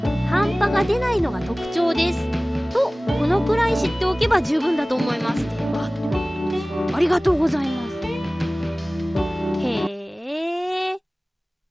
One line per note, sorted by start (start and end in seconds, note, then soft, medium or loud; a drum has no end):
0.00 0.58 A3 medium
0.00 6.08 E5 medium
0.05 1.54 B1 loud
0.05 6.08 B3 medium
0.05 0.59 C#4 medium
0.05 0.60 D4 loud
0.05 6.09 A4 medium
0.05 0.41 A4 loud
0.05 6.08 C#5 medium
0.05 kick loud
0.05 ride medium
0.43 1.53 F#4 medium
0.43 ride medium
0.62 0.79 A3 loud
0.62 0.80 C#4 medium
0.62 0.81 D4 loud
0.80 snare loud
0.80 ride medium
1.02 ride soft
1.19 kick medium
1.19 ride medium
1.41 snare medium
1.57 1.95 F#4 medium
1.57 ride medium
1.95 2.68 D2 loud
1.95 3.09 A4 loud
1.95 ride medium
2.17 snare soft
2.32 snare loud
2.32 ride medium
2.55 snare soft
2.71 open hi-hat medium
2.92 ride soft
3.07 4.19 B1 medium
3.07 3.62 A3 medium
3.07 3.63 C#4 medium
3.07 3.63 D4 loud
3.07 3.84 B4 loud
3.07 kick loud
3.07 ride medium
3.47 ride medium
3.66 3.83 A3 medium
3.66 3.84 C#4 medium
3.66 3.85 D4 loud
3.66 snare soft
3.84 4.61 B4 loud
3.84 snare loud
3.84 ride medium
4.22 4.41 F#1 medium
4.22 kick medium
4.22 ride medium
4.45 snare soft
4.60 5.71 A4 medium
4.60 ride medium
4.82 ride soft
4.97 5.52 A3 medium
4.97 5.53 C#4 medium
4.97 5.53 D4 medium
4.97 snare medium
4.97 ride medium
5.09 snare loud
5.09 ride medium
5.20 snare medium
5.20 ride medium
5.28 snare medium
5.28 ride medium
5.36 6.09 A1 medium
5.36 snare loud
5.36 ride medium
5.56 5.70 A3 medium
5.56 5.70 C#4 medium
5.56 5.71 D4 medium
5.56 snare medium
5.73 6.08 A3 medium
5.73 6.08 C#4 medium
5.73 6.09 D4 medium
5.73 ride medium
5.96 ride soft
6.11 7.99 E2 medium
6.11 6.66 G3 loud
6.11 9.87 G3 medium
6.11 6.66 D4 medium
6.11 9.87 E4 medium
6.11 6.67 F#4 loud
6.11 6.52 A4 loud
6.11 9.13 D5 medium
6.11 kick loud
6.11 ride medium
6.50 7.65 G4 loud
6.50 ride medium
6.70 6.87 G3 loud
6.70 6.88 D4 medium
6.70 6.89 F#4 loud
6.88 snare loud
6.88 ride medium
7.10 ride soft
7.26 kick medium
7.26 ride medium
7.49 snare medium
7.64 8.04 G4 loud
7.64 ride medium
8.02 9.87 E2 medium
8.02 9.17 B4 loud
8.02 ride medium
8.25 snare soft
8.40 snare loud
8.40 ride medium
8.63 snare medium
8.78 open hi-hat medium
9.00 ride soft
9.15 9.70 G3 loud
9.15 9.70 D4 medium
9.15 9.71 F#4 loud
9.15 9.87 A4 loud
9.15 9.87 E5 medium
9.15 kick loud
9.15 ride medium
9.54 ride medium
9.74 9.87 G3 loud
9.74 9.87 D4 medium
9.74 9.87 F#4 loud
9.74 snare medium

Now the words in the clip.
半端が出ないのが特徴です。と、このくらい知っておけば十分だと思います。では、ということです。ありがとうございます。へー。